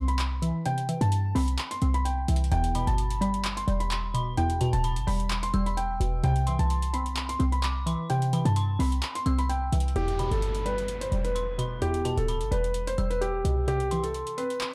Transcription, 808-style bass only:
0.00 0.52 C2 loud
1.01 1.34 G2 loud
1.35 1.58 C2 loud
1.82 2.26 C2 loud
2.28 2.51 C2 loud
2.52 2.86 E1 loud
2.87 3.65 G1 loud
3.68 4.69 E1 loud
4.73 4.98 D1 loud
4.96 5.07 G1 loud
5.07 5.52 E1 loud
5.54 5.99 E1 loud
6.00 6.23 E1 loud
6.24 6.58 C2 loud
6.59 7.37 C2 loud
7.40 7.96 C2 loud
8.45 8.78 G2 loud
8.79 9.02 C2 loud
9.26 9.71 C2 loud
9.72 9.95 C2 loud
9.96 10.30 E1 loud
10.31 11.09 G1 loud
11.12 12.13 E1 loud
12.17 12.42 D1 loud
12.41 12.51 G1 loud
12.52 12.96 E1 loud
12.98 13.43 E1 loud
13.45 14.23 C2 loud

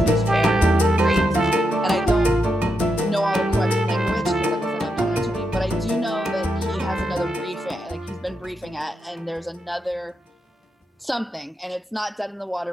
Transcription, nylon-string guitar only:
0.07 0.42 E3 medium
0.07 0.43 G3 medium
0.07 0.43 C4 medium
0.07 0.44 E4 medium
0.43 0.61 E3 medium
0.43 0.61 G3 medium
0.43 0.62 C4 medium
0.43 0.61 E4 medium
0.62 0.80 G3 medium
0.62 0.80 C4 medium
0.62 0.79 E4 medium
0.81 muted nylon-string guitar stroke medium
0.97 1.34 G3 soft
0.97 1.34 C4 soft
0.97 1.33 E4 medium
1.34 1.53 G3 medium
1.34 1.52 C4 medium
1.34 1.52 E4 medium
1.52 1.87 D3 medium
1.52 1.88 A3 medium
1.52 1.88 D4 medium
1.52 1.89 F4 medium
1.88 2.06 D3 medium
1.88 2.06 A3 medium
1.88 2.06 D4 medium
1.88 2.04 F4 medium
2.06 2.24 A3 medium
2.06 2.24 D4 medium
2.06 2.24 F4 medium
2.25 muted nylon-string guitar stroke medium
2.43 2.80 A3 soft
2.43 2.80 D4 soft
2.43 2.78 F4 medium
2.80 2.98 A3 medium
2.80 2.98 D4 medium
2.80 2.97 F4 medium
2.98 3.33 E3 medium
2.98 3.33 G3 medium
2.98 3.34 C4 medium
2.98 3.35 E4 medium
3.34 3.52 E3 medium
3.34 3.52 G3 medium
3.34 3.52 C4 medium
3.34 3.51 E4 medium
3.52 3.70 G3 medium
3.52 3.70 C4 medium
3.52 3.70 E4 medium
3.71 muted nylon-string guitar stroke medium
3.88 4.25 G3 soft
3.88 4.25 C4 medium
3.88 4.23 E4 medium
4.25 4.43 G3 medium
4.25 4.43 C4 medium
4.25 4.42 E4 medium
4.43 4.79 D3 medium
4.43 4.79 A3 medium
4.43 4.80 D4 medium
4.43 4.80 F4 medium
4.80 4.97 D3 soft
4.80 4.98 A3 medium
4.80 4.98 D4 medium
4.80 4.97 F4 medium
4.98 5.16 A3 medium
4.98 5.16 D4 medium
4.98 5.15 F4 medium
5.16 muted nylon-string guitar stroke medium
5.34 5.71 A3 soft
5.34 5.71 D4 soft
5.34 5.69 F4 medium
5.71 5.89 A3 medium
5.71 5.89 D4 medium
5.71 5.88 F4 medium
5.89 6.24 E3 medium
5.89 6.25 G3 medium
5.89 6.25 C4 medium
5.89 6.25 E4 medium
6.25 6.43 E3 medium
6.25 6.43 G3 medium
6.25 6.43 C4 medium
6.25 6.42 E4 medium
6.43 6.61 G3 medium
6.43 6.61 C4 medium
6.43 6.61 E4 medium
6.61 muted nylon-string guitar stroke medium
6.80 7.17 G3 soft
6.80 7.16 C4 soft
6.80 7.15 E4 medium
7.16 7.35 G3 medium
7.16 7.34 C4 medium
7.16 7.34 E4 medium
7.35 7.70 D3 medium
7.35 7.71 A3 medium
7.35 7.71 D4 medium
7.35 7.72 F4 medium
7.71 7.89 D3 medium
7.71 7.89 A3 medium
7.71 7.89 D4 medium
7.71 7.88 F4 medium
7.89 8.07 A3 medium
7.89 8.07 D4 medium
7.89 8.07 F4 medium
8.08 muted nylon-string guitar stroke medium
8.25 8.62 A3 soft
8.25 8.62 D4 medium
8.25 8.61 F4 medium
8.62 8.81 A3 medium
8.62 8.80 D4 medium
8.62 8.80 F4 medium
8.80 9.16 E3 medium
8.80 9.17 G3 medium
8.80 9.17 C4 medium
8.80 9.17 E4 medium
9.17 9.34 E3 medium
9.17 9.35 G3 medium
9.17 9.35 C4 medium
9.17 9.34 E4 medium
9.35 9.53 G3 medium
9.35 9.53 C4 medium
9.35 9.53 E4 medium
9.53 muted nylon-string guitar stroke medium
9.72 10.09 G3 soft
9.72 10.08 C4 soft
9.72 10.06 E4 medium
10.07 10.26 G3 medium
10.07 10.26 C4 medium
10.07 10.25 E4 medium
10.25 10.60 D3 medium
10.25 10.62 A3 medium
10.25 10.62 D4 medium
10.25 10.63 F4 medium
10.62 10.80 D3 soft
10.62 10.80 A3 medium
10.62 10.80 D4 medium
10.62 10.79 F4 medium
10.80 10.98 A3 medium
10.80 10.99 D4 medium
10.80 10.98 F4 medium
10.99 muted nylon-string guitar stroke medium
11.17 11.54 A3 soft
11.17 11.53 D4 soft
11.17 11.52 F4 medium
11.53 11.72 A3 medium
11.53 11.72 D4 medium
11.53 11.71 F4 medium

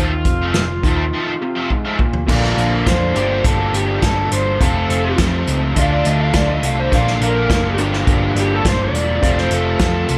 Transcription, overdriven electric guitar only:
0.00 1.67 F4 medium
2.87 3.44 C5 medium
3.46 3.74 A4 medium
3.75 4.03 G4 medium
4.02 4.31 A4 medium
4.33 4.61 C5 medium
4.61 5.17 A4 medium
5.78 5.92 F5 loud
5.92 6.06 D5 medium
6.07 6.21 D#5 medium
6.21 6.35 F5 medium
6.36 6.50 D5 medium
6.52 6.65 D#5 medium
6.65 6.79 F5 loud
6.80 6.93 C5 medium
6.94 7.22 F5 medium
7.23 7.78 A#4 medium
8.40 8.54 G4 medium
8.54 8.67 A4 medium
8.68 8.81 C5 medium
8.83 9.37 D5 medium
9.39 9.54 C5 medium
9.54 9.81 A4 medium
9.84 10.18 A4 medium

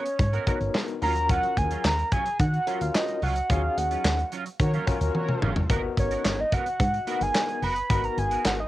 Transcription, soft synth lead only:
0.00 0.75 C#5 loud
1.03 1.28 A#5 loud
1.31 1.60 F#5 loud
1.58 1.87 G#5 loud
1.85 2.12 A#5 loud
2.12 2.38 G#5 loud
2.40 2.83 F#5 loud
2.82 2.97 F5 medium
2.95 3.23 D#5 medium
3.23 3.52 F#5 medium
3.50 3.79 F5 loud
3.78 4.32 F#5 medium
5.99 6.42 C#5 medium
6.40 6.55 D#5 medium
6.53 7.24 F#5 loud
7.22 7.65 G#5 loud
7.64 8.06 B5 loud
8.04 8.20 A#5 loud
8.19 8.48 G#5 loud
8.46 8.59 F#5 medium
8.60 8.67 D#5 medium

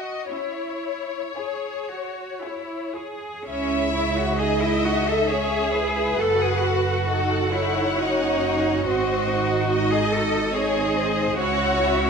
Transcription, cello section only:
0.00 0.30 F#4 soft
0.30 1.25 E4 soft
1.37 1.87 G#4 soft
1.90 2.43 F#4 soft
2.43 2.96 E4 soft
2.96 3.47 G#4 soft
3.47 3.91 C#4 medium
3.95 4.17 E4 medium
4.18 4.41 F#4 medium
4.39 4.62 G#4 medium
4.62 4.85 E4 medium
4.84 5.07 F#4 medium
5.08 5.30 A4 medium
5.30 6.18 G#4 medium
6.19 6.41 A4 medium
6.42 6.64 G#4 medium
6.63 7.52 F#4 medium
7.53 7.98 E4 medium
7.99 8.88 D#4 medium
8.88 9.91 F#4 medium
9.93 10.13 G#4 medium
10.12 10.54 A4 medium
10.53 11.39 G#4 medium
11.39 12.09 F#4 medium

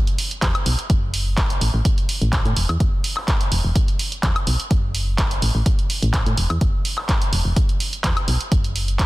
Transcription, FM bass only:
0.42 0.51 E2 medium
0.66 0.75 B1 medium
0.90 1.55 F#1 medium
1.61 1.71 A1 medium
1.74 1.82 A1 medium
2.21 2.45 A1 loud
2.45 2.53 A2 medium
2.57 2.66 E1 medium
2.69 2.77 E2 medium
2.80 2.90 F#1 loud
3.52 3.61 E1 medium
3.64 3.73 E1 medium
4.23 4.32 E2 medium
4.47 4.56 B1 medium
4.71 5.36 F#1 loud
5.42 5.51 A1 medium
5.55 5.63 A1 medium
6.02 6.26 A1 loud
6.26 6.34 A2 medium
6.37 6.47 E1 medium
6.50 6.58 E2 medium
6.61 6.71 F#1 loud
7.33 7.42 E1 medium
7.45 7.53 E1 medium
8.04 8.13 E2 medium
8.28 8.37 B1 medium
8.52 9.06 F#1 medium

